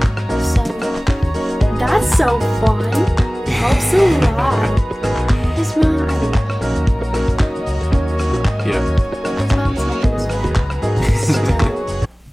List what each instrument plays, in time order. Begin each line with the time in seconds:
Already playing: grand piano F#3 A#3 C#4 D#4 A#4, violin section F#4 C#5 D#5 A#5
0.03 fingered electric bass G#2, kick, clap, closed hi-hat, shaker
0.17 muted clean electric guitar stroke, cross-stick, shaker
0.29 fingered electric bass A#1, grand piano F#3 A#3 C#4 D#4 A#4, open hi-hat, shaker
0.43 fingered electric bass D#2, closed hi-hat, shaker
0.55 muted clean electric guitar stroke, kick, closed hi-hat, shaker
0.70 muted clean electric guitar stroke, shaker
0.81 grand piano F#3 A#3 C#4 D#4 A#4, muted clean electric guitar stroke, cross-stick, open hi-hat, shaker
0.95 clap, closed hi-hat, shaker
1.08 clean electric guitar C#4 D#4 F#4 G#4, analog synth lead C#5, kick, clap, closed hi-hat, shaker
1.23 fingered electric bass D#2, kick, shaker
1.34 grand piano F#3 A#3 C#4 D#4 A#4, open hi-hat, shaker
1.49 muted clean electric guitar stroke, closed hi-hat, shaker
1.60 fingered electric bass G#1, grand piano F#3 B3 D#4 G#4 B4, clean electric guitar B3 F#4 G#4 A#4, violin section G#4 F#5, analog synth lead D#5, kick, closed hi-hat, shaker
1.76 shaker
1.87 analog synth lead B4, cross-stick, open hi-hat, shaker
2.01 fingered electric bass D#2, clean electric guitar B3 F#4 G#4 A#4, closed hi-hat, shaker
2.13 fingered electric bass C#2, kick, clap, closed hi-hat, shaker
2.28 muted clean electric guitar stroke, cross-stick, shaker
2.39 fingered electric bass G#2, grand piano F#3 B3 D#4 G#4 A#4, analog synth lead A#4, open hi-hat, shaker
2.53 fingered electric bass G#1, closed hi-hat, shaker
2.66 fingered electric bass G#2, muted clean electric guitar stroke, kick, closed hi-hat, shaker
2.80 muted clean electric guitar stroke, shaker
2.92 grand piano F#3 B3 D#4 G#4 A#4, muted clean electric guitar stroke, cross-stick, open hi-hat, shaker
3.07 fingered electric bass D#2, kick, closed hi-hat, shaker
3.18 clean electric guitar B3 F#4 G#4 A#4, kick, clap, closed hi-hat, shaker
3.34 shaker
3.45 fingered electric bass F#1, open hi-hat, shaker
3.59 fingered electric bass G#1, muted clean electric guitar stroke, closed hi-hat, shaker
3.70 grand piano F#3 B3 D#4 G#4 A#4, clean electric guitar B3 F#4 G#4 C#5, kick, closed hi-hat, shaker
3.87 shaker
3.98 analog synth lead D#5, cross-stick, open hi-hat, shaker
4.11 fingered electric bass D#2, clean electric guitar B3 F#4 G#4 A#4, closed hi-hat, shaker
4.23 fingered electric bass C#2, analog synth lead C#5, kick, clap, closed hi-hat, shaker
4.38 muted clean electric guitar stroke, cross-stick, shaker
4.50 fingered electric bass G#2, grand piano F#3 B3 D#4 G#4 A#4, open hi-hat, shaker
4.65 fingered electric bass G#1, closed hi-hat, shaker
4.77 analog synth lead B4, muted clean electric guitar stroke, kick, closed hi-hat, shaker
4.91 muted clean electric guitar stroke, muted fingered electric bass stroke, shaker
5.02 fingered electric bass G#1, grand piano F#3 B3 D#4 G#4 A#4, muted clean electric guitar stroke, cross-stick, open hi-hat, shaker
5.17 fingered electric bass B1, clap, closed hi-hat, shaker
5.29 fingered electric bass G#1, clean electric guitar B3 F#4 G#4 A#4, analog synth lead D#5, kick, clap, closed hi-hat, shaker
5.44 fingered electric bass D#2, kick, shaker
5.56 fingered electric bass G#2, open hi-hat, shaker
5.70 muted clean electric guitar stroke, closed hi-hat, shaker
5.81 fingered electric bass D#2, grand piano F#3 A#3 C#4 D#4 A#4, clean electric guitar C#4 D#4 F#4 A#4, violin section F#4 C#5 D#5, analog synth lead C#5, kick, closed hi-hat, shaker
5.97 shaker
6.09 cross-stick, open hi-hat, shaker
6.22 fingered electric bass A#1, clean electric guitar C#4 D#4 F#4 G#4, closed hi-hat, shaker
6.34 fingered electric bass G#2, kick, clap, closed hi-hat, shaker
6.49 muted clean electric guitar stroke, cross-stick, shaker
6.61 fingered electric bass A#1, grand piano F#3 A#3 C#4 D#4 A#4, analog synth lead A#4, open hi-hat, shaker
6.75 fingered electric bass D#2, closed hi-hat, shaker
6.87 fingered electric bass A#1, analog synth lead A#4, muted clean electric guitar stroke, kick, closed hi-hat, shaker
7.01 muted clean electric guitar stroke, shaker
7.13 grand piano F#3 A#3 C#4 D#4 A#4, muted clean electric guitar stroke, cross-stick, open hi-hat, shaker
7.28 fingered electric bass A#1, kick, closed hi-hat, shaker
7.40 clean electric guitar C#4 D#4 F#4 A#4, analog synth lead D#5, kick, clap, closed hi-hat, shaker
7.56 shaker
7.66 fingered electric bass C#2, open hi-hat, shaker
7.81 fingered electric bass D#2, muted clean electric guitar stroke, closed hi-hat, shaker
7.91 grand piano F#3 A#3 C#4 D#4 A#4, clean electric guitar C#4 D#4 F#4 A#4, analog synth lead C#5, violin section G#5, kick, closed hi-hat, shaker
8.08 shaker
8.19 analog synth lead C#5, cross-stick, open hi-hat, shaker
8.33 fingered electric bass A#1, clean electric guitar C#4 D#4 F#4 A#4, closed hi-hat, shaker
8.45 fingered electric bass G#2, analog synth lead D#5, kick, clap, closed hi-hat, shaker
8.59 muted clean electric guitar stroke, cross-stick, shaker
8.71 fingered electric bass A#1, grand piano F#3 A#3 C#4 D#4 A#4, analog synth lead C#5, open hi-hat, shaker
8.86 fingered electric bass D#2, closed hi-hat, shaker
8.98 muted clean electric guitar stroke, kick, closed hi-hat, reverse cymbal, shaker
9.12 muted clean electric guitar stroke, shaker
9.23 grand piano F#3 A#3 C#4 D#4 A#4, muted clean electric guitar stroke, cross-stick, open hi-hat, shaker
9.38 fingered electric bass G#2, clap, closed hi-hat, shaker
9.50 clean electric guitar C#4 D#4 F#4 A#4, analog synth lead C#5, kick, clap, closed hi-hat, shaker
9.65 fingered electric bass A#1, kick, shaker
9.76 fingered electric bass C#2, grand piano F#3 A#3 C#4 D#4 A#4, open hi-hat, shaker
9.92 muted clean electric guitar stroke, closed hi-hat, shaker
10.02 fingered electric bass G#1, grand piano F#3 B3 D#4 G#4 B4, clean electric guitar B3 F#4 G#4 A#4, violin section G#4 F#5 A#5, analog synth lead D#5, kick, closed hi-hat, shaker
10.18 high conga, shaker
10.29 analog synth lead B4, cross-stick, open hi-hat, shaker
10.44 fingered electric bass D#2, clean electric guitar B3 F#4 G#4 A#4, closed hi-hat, muted conga, shaker
10.56 fingered electric bass C#2, kick, clap, closed hi-hat, shaker
10.70 muted clean electric guitar stroke, cross-stick, shaker
10.82 fingered electric bass G#2, grand piano F#3 B3 D#4 G#4, analog synth lead A#4, open hi-hat, shaker
10.96 fingered electric bass G#1, closed hi-hat, low conga, shaker
11.08 fingered electric bass G#2, muted clean electric guitar stroke, kick, closed hi-hat, shaker
11.23 muted clean electric guitar stroke, muted conga, shaker
11.34 grand piano F#3 B3 D#4 G#4, muted clean electric guitar stroke, cross-stick, open hi-hat, high conga, shaker
11.49 fingered electric bass D#2, kick, closed hi-hat, shaker
11.60 clean electric guitar B3 F#4 G#4 A#4, analog synth lead C#5, kick, clap, closed hi-hat, shaker
11.76 shaker
11.87 fingered electric bass F#1, open hi-hat, shaker
12.02 fingered electric bass G#1, muted clean electric guitar stroke, closed hi-hat, low conga, shaker